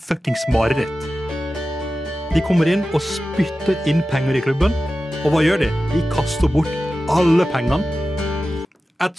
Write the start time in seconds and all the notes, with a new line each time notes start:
0.27 E5
0.51 D2 D3 D4 F#4 A4 D5
0.77 D4 F#4 A4
1.02 D3 D4 F#4 A4
1.29 D4 F#4 A4 C#5
1.54 D3 D4 F#4 A4 D5
1.79 D4 F#4 A4
2.05 D3 D4 F#4 A4
2.30 D2 G3 G4 A4 E5
2.57 D3 G3 G4 A4 D5
2.81 G3 G4 A4
3.08 D3 G3 G4 A4
3.33 G3 G4 A4 C#5
3.59 D3 G3 G4 A4 D5
3.84 G3 G4 A4
4.10 D3 G3 G4 A4
4.35 G3 G4 A4
4.60 D2 D3 D4 F#4 A4 D5
4.86 D4 F#4 A4 C#5
5.12 D3 D4 F#4 A4
5.37 D4 F#4 A4 B4
5.62 A1 D3 D4 F#4 A4
5.88 D4 F#4 A4 D5
6.13 D3 D4 F#4 A4
6.39 D2 G3 D4 A4
6.64 D3 G3 D4 A4 B4
6.91 G3 D4 A4
7.16 D3 G3 D4 A4
7.41 G3 D4 A4 D5
7.67 D2 D3 G3 D4 A4
7.92 G3 D4 A4
8.17 D3 G3 D4 A4
8.43 G3 D4 A4